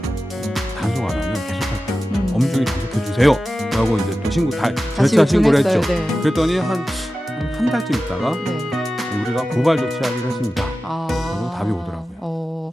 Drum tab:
CC |----------------|----------------|----------------|x---------------|
HH |-xox-xox-xox-xox|-xox-xox-xox-xox|-xox-xox-xox-xox|-x-x-x-x-x-x-x-x|
SH |xxxxxxxxxxxxxxxx|xxxxxxxxxxxxxxxx|xxxxxxxxxxxxxxxx|----------------|
CP |----x-------x---|----x-------x---|----x-------x---|----x-------x---|
SD |----o-------o---|----o-------o---|----o-------o---|----o-------o---|
BD |o---o---o---o---|o---o---o---o---|o---o---o---o---|o---o---o---o---|

CC |----------------|----x-----------|
HH |-x-x-x-x-x-x-x-x|----------------|
SH |xxxxxxxxxxxxxxxx|----------------|
CP |----x-------x---|----------------|
SD |----o-------o---|o---------------|
BD |----------------|o---o-----------|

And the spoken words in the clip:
어, 단속 안 하면 계속 할 거야. 음. 엄중히 단속해 주세요.라고 이제 또 신고 다 절차 신고를. 했죠. 네. 그랬더니 한한 한 달쯤 있다가 네. 우리가 고발 조치하기로 했습니다. 아. 답이 오더라고요. 어.